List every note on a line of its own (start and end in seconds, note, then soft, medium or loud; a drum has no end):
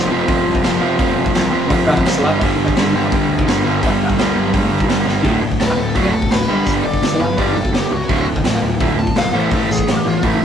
0.00 0.10 C3 medium
0.00 0.10 F3 loud
0.10 0.25 F1 medium
0.10 0.27 F2 medium
0.10 0.27 C3 medium
0.10 0.27 F3 loud
0.28 0.62 F2 medium
0.28 0.43 F2 medium
0.28 0.63 C3 loud
0.28 0.63 F3 loud
0.28 kick loud
0.28 open hi-hat medium
0.47 0.61 C2 loud
0.55 kick medium
0.63 0.79 F1 medium
0.63 0.79 F2 medium
0.63 0.79 C3 loud
0.63 0.80 F3 loud
0.63 snare loud
0.63 open hi-hat medium
0.80 0.96 F1 loud
0.80 0.98 F2 medium
0.80 0.98 C3 medium
0.80 0.98 F3 medium
0.99 1.14 F1 medium
0.99 1.34 F2 loud
0.99 1.34 C3 loud
0.99 1.34 F3 loud
0.99 kick loud
0.99 open hi-hat medium
1.17 1.31 F1 medium
1.26 kick medium
1.34 1.50 C2 medium
1.34 1.51 F2 medium
1.34 1.51 C3 medium
1.34 1.52 F3 medium
1.34 snare loud
1.34 open hi-hat medium
1.52 1.67 F1 medium
1.52 1.70 F2 medium
1.52 1.70 C3 medium
1.52 1.71 F3 loud
1.70 1.85 F1 medium
1.70 2.05 F2 loud
1.70 2.06 C3 loud
1.70 2.06 F3 loud
1.70 kick loud
1.70 open hi-hat medium
1.88 2.02 F1 loud
1.97 kick medium
2.05 2.20 F#1 loud
2.05 2.23 F2 medium
2.05 2.23 C3 loud
2.05 2.23 F3 loud
2.05 snare loud
2.05 open hi-hat medium
2.23 2.38 G1 loud
2.23 2.41 G2 loud
2.23 2.41 D3 loud
2.23 2.42 G3 loud
2.41 2.56 G1 loud
2.41 2.76 G2 medium
2.41 2.75 D3 loud
2.41 2.76 G3 loud
2.41 kick loud
2.41 open hi-hat medium
2.58 2.73 G1 loud
2.68 kick medium
2.76 2.91 G1 medium
2.76 2.94 G2 medium
2.76 2.93 D3 medium
2.76 2.94 G3 medium
2.76 snare loud
2.76 open hi-hat medium
2.94 3.09 G1 loud
2.94 3.10 G2 loud
2.94 3.11 D3 loud
2.94 3.11 G3 loud
3.11 3.45 G2 medium
3.11 3.26 G2 loud
3.11 3.46 D3 loud
3.11 3.46 G3 loud
3.11 kick loud
3.11 open hi-hat medium
3.29 3.44 D2 loud
3.39 kick loud
3.46 3.61 G1 loud
3.46 3.63 G2 loud
3.46 3.64 D3 loud
3.46 3.64 G3 loud
3.46 snare loud
3.46 open hi-hat medium
3.64 3.79 G1 loud
3.64 3.81 G2 medium
3.64 3.81 D3 loud
3.64 3.82 G3 loud
3.82 3.97 G1 loud
3.82 4.16 G2 loud
3.82 4.16 D3 loud
3.82 4.17 G3 loud
3.82 kick loud
3.82 open hi-hat medium
4.00 4.15 G1 loud
4.10 kick medium
4.17 4.32 D2 medium
4.17 4.34 G2 medium
4.17 4.34 D3 medium
4.17 4.35 G3 medium
4.17 snare loud
4.17 open hi-hat medium
4.35 4.50 G1 medium
4.35 4.51 G2 medium
4.35 4.52 D3 loud
4.35 4.52 G3 loud
4.53 4.68 G1 medium
4.53 4.87 G2 medium
4.53 4.87 D3 loud
4.53 4.87 G3 loud
4.53 kick loud
4.53 open hi-hat medium
4.71 4.86 G1 medium
4.80 kick medium
4.88 5.03 G1 medium
4.88 5.05 G2 medium
4.88 5.05 D3 medium
4.88 5.06 G3 loud
4.88 snare loud
4.88 open hi-hat medium
5.06 5.21 G1 loud
5.06 5.23 G2 medium
5.06 5.23 D3 medium
5.06 5.24 G3 loud
5.06 snare medium
5.24 5.47 D1 medium
5.24 5.40 D2 medium
5.24 5.41 A2 medium
5.24 5.41 D3 medium
5.24 kick loud
5.24 open hi-hat medium
5.42 5.58 D2 medium
5.42 5.59 A2 medium
5.52 kick medium
5.59 5.71 D1 medium
5.59 5.76 D2 medium
5.59 5.76 A2 medium
5.59 5.78 B4 medium
5.59 snare loud
5.59 open hi-hat medium
5.77 5.89 D1 medium
5.77 5.94 D2 medium
5.77 5.94 A2 medium
5.77 5.96 A4 medium
5.95 6.19 D1 medium
5.95 6.11 D2 medium
5.95 6.12 A2 medium
5.95 6.13 D3 loud
5.95 6.13 F#4 medium
5.95 kick loud
5.95 open hi-hat medium
6.13 6.29 D2 medium
6.13 6.30 A2 medium
6.13 6.31 A4 medium
6.22 kick medium
6.31 6.42 D1 medium
6.31 6.47 D2 medium
6.31 6.47 A2 medium
6.31 6.66 B4 medium
6.31 snare loud
6.31 open hi-hat medium
6.48 6.60 G1 medium
6.48 6.65 G2 loud
6.48 6.65 D3 loud
6.48 6.66 G3 medium
6.66 6.78 G1 medium
6.66 6.83 G2 medium
6.66 6.83 D3 loud
6.66 6.84 G3 medium
6.66 kick loud
6.66 open hi-hat medium
6.84 6.96 G1 medium
6.84 7.00 G2 medium
6.84 7.01 D3 medium
6.84 7.19 D5 loud
6.93 kick medium
7.02 7.14 G1 medium
7.02 7.19 G2 medium
7.02 7.19 D3 medium
7.02 snare loud
7.02 open hi-hat medium
7.20 7.33 G1 medium
7.20 7.36 G2 medium
7.20 7.37 D3 medium
7.20 7.38 B4 medium
7.38 7.50 G1 loud
7.38 7.55 G2 medium
7.38 7.55 D3 medium
7.38 7.56 G3 medium
7.38 7.55 D5 medium
7.38 kick loud
7.38 open hi-hat medium
7.55 7.67 E1 medium
7.55 7.72 G2 medium
7.55 7.73 D3 medium
7.55 7.73 A4 medium
7.65 kick medium
7.73 7.85 G1 medium
7.73 7.90 G2 medium
7.73 7.90 D3 medium
7.73 7.92 G4 medium
7.73 snare loud
7.73 open hi-hat medium
7.92 8.03 C#2 loud
7.92 8.08 G2 medium
7.92 8.08 D3 medium
7.92 8.26 F#4 loud
8.09 8.32 D1 loud
8.09 8.26 D2 medium
8.09 8.26 A2 medium
8.09 8.27 D3 loud
8.09 kick loud
8.09 open hi-hat medium
8.27 8.43 D2 medium
8.27 8.44 A2 medium
8.36 kick medium
8.44 8.57 D1 medium
8.44 8.61 D2 medium
8.44 8.61 A2 medium
8.44 snare loud
8.44 open hi-hat medium
8.62 8.74 D1 medium
8.62 8.79 D2 medium
8.62 8.79 A2 medium
8.80 9.04 D1 loud
8.80 8.96 D2 medium
8.80 8.97 A2 loud
8.80 8.97 D3 loud
8.80 kick loud
8.80 open hi-hat medium
8.97 9.14 D2 medium
8.97 9.14 A2 medium
8.97 9.16 A5 medium
9.07 kick medium
9.16 9.28 B1 medium
9.16 9.32 D2 medium
9.16 9.32 A2 medium
9.16 9.34 F5 medium
9.16 snare loud
9.16 open hi-hat medium
9.33 9.45 A1 loud
9.33 9.50 A2 loud
9.33 9.51 E3 loud
9.33 9.51 A3 loud
9.33 9.52 C5 medium
9.51 9.63 A1 medium
9.51 9.68 A2 medium
9.51 9.69 E3 loud
9.51 9.69 A3 loud
9.51 9.70 A4 medium
9.51 kick loud
9.51 open hi-hat medium
9.69 9.81 A1 medium
9.69 9.86 A2 medium
9.69 9.86 E3 medium
9.69 9.91 G#4 medium
9.79 kick medium
9.87 9.98 A1 medium
9.87 10.03 A2 medium
9.87 10.04 E3 medium
9.87 snare loud
9.87 open hi-hat medium
9.91 10.07 G4 medium
10.06 10.17 A1 medium
10.06 10.21 A2 medium
10.06 10.22 E3 medium
10.06 10.24 F4 medium
10.23 10.35 A1 loud
10.23 10.40 A2 medium
10.23 10.40 E3 medium
10.23 10.40 A3 medium
10.23 10.44 E4 loud
10.23 kick loud
10.23 open hi-hat medium
10.40 10.44 G1 medium